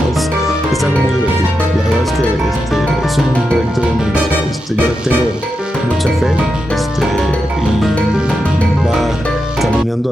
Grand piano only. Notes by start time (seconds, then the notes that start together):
Already playing: G#4
0.16 D#3 D#4 D#5
0.32 G3 G4 A#4
0.48 D#3 D#4 D#5
0.80 G3 G4 A#4
1.12 G3 G4 A#4
1.44 A3 A4 C5
1.59 D#3 D#4 D#5
1.91 A3 A4 C5
2.07 D#3 D#4 D#5
2.39 A3 A4 C5
2.70 D3 D4 D5
2.86 F3 F4 A#4
3.02 D3 D4 D5
3.35 F3 F4 A#4
3.67 F3 F4 A#4
3.99 G3 G4 A#4
4.15 D4 D#4 G4
4.30 D4 D#4 G4
4.78 D4 D#4 G4
5.10 D4 D#4 G4
5.58 G3 G4 A#4
5.75 G3 G4 A#4
5.91 D#3 D#4 D#5
6.23 G#3 G#4 C5
6.39 D#3 D#4 D#5
6.71 D3 D4 D5
7.02 F3 F4 G#4
7.18 C#3 C#4 C#5
7.49 F3 F4 G#4
7.82 D#3 D#4 D#5
8.13 G3 G4 A#4
8.29 G3 G4 A#4
8.45 D#3 D#4 D#5
8.77 G#3 G#4 C5
8.93 D#3 D#4 D#5
9.25 D3 D4 D5
9.57 F3 F4 G#4
9.72 C#3 C#4 C#5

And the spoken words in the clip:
es, es, algo muy divertido. La verdad es que este, es un proyecto bien bonito. Este, yo le tengo mucha fe este, y va caminando